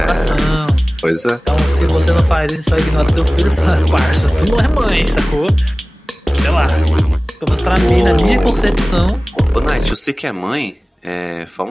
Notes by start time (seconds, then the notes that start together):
Already playing: D#1
0.09 cross-stick, closed hi-hat, tambourine
0.27 closed hi-hat
0.38 D#1, snare, closed hi-hat
0.69 kick, closed hi-hat
0.78 closed hi-hat
0.88 closed hi-hat
0.99 closed hi-hat
1.29 cross-stick, closed hi-hat, tambourine
1.47 C#2, closed hi-hat
1.59 snare, closed hi-hat
1.89 D#2, closed hi-hat
2.08 closed hi-hat
2.18 kick, cross-stick, closed hi-hat
2.49 cross-stick, closed hi-hat, tambourine
2.67 A#1, kick, closed hi-hat
2.79 snare, closed hi-hat
3.08 C#2, kick, closed hi-hat
3.18 closed hi-hat
3.27 closed hi-hat
3.39 closed hi-hat
3.57 D#2
3.69 tambourine
3.87 closed hi-hat
3.98 D#2, snare, closed hi-hat
4.17 kick
4.28 cross-stick, closed hi-hat
4.47 D#1, closed hi-hat
4.58 D#1, kick, cross-stick, closed hi-hat
4.89 cross-stick, closed hi-hat, tambourine
5.08 closed hi-hat
5.19 D#1, snare, closed hi-hat
5.48 kick, closed hi-hat
5.58 closed hi-hat
5.67 closed hi-hat
5.79 closed hi-hat
6.09 cross-stick, closed hi-hat, tambourine
6.27 C#2, closed hi-hat
6.35 snare, closed hi-hat
6.39 closed hi-hat
6.45 closed hi-hat
6.68 D#2, closed hi-hat
6.87 closed hi-hat
6.99 kick, cross-stick, closed hi-hat
7.29 cross-stick, closed hi-hat, tambourine
7.47 A#1, kick, closed hi-hat
7.59 closed hi-hat
7.77 snare
7.89 C#2, kick, closed hi-hat
7.98 closed hi-hat
8.07 C#2, closed hi-hat
8.19 F#1, closed hi-hat
8.48 D#1, closed hi-hat, tambourine
8.67 closed hi-hat
8.79 snare, closed hi-hat
8.97 kick
9.09 cross-stick, closed hi-hat
9.27 closed hi-hat
9.39 D#1, kick, cross-stick, closed hi-hat
9.69 cross-stick, closed hi-hat, tambourine
9.87 closed hi-hat